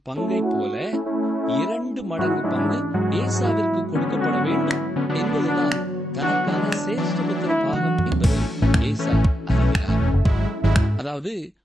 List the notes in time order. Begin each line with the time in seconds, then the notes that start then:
0.17 A3 C#4 E4 A4
0.42 F#4
0.93 A3 C#4 E4
1.06 A3 C#4 E4
1.43 E4
2.18 G#2 E3 F#3 G#3 B3 E4 F#4
2.44 G#2 F#3 G#3 D4 E4
2.94 G#2 F#3 G#3 F#4
3.45 E4
3.95 D3 B3 C#4 C#5
4.21 F#4
4.46 E4
4.71 finger snap
4.96 D3 B3 C#4
5.09 D3 B3 D4
5.46 D4
5.72 finger snap
6.22 E3 F#3 A3 D4 F#4
6.47 E3 F#3 G#3 D4
6.72 finger snap
6.97 E3 F#3 D4
7.48 E4
7.73 F#4, high tom
7.98 mid tom
8.12 floor tom
8.23 A1 E3 A3 C#4 E4 A4 E5, kick, crash
8.62 A1 E3 A3 C#4
8.74 A2, finger snap, kick
8.99 E3 A3 C#4
9.13 A1
9.24 kick
9.49 B1 E3 A3 C#4
9.75 finger snap, kick
9.88 A1 E3 A3 C#4
10.00 E1
10.13 F#1
10.25 G#1 F#3 G#3 B3 E4 F#4 G#4, kick
10.64 G#1 F#3 G#3 E4
10.76 G#2, finger snap, kick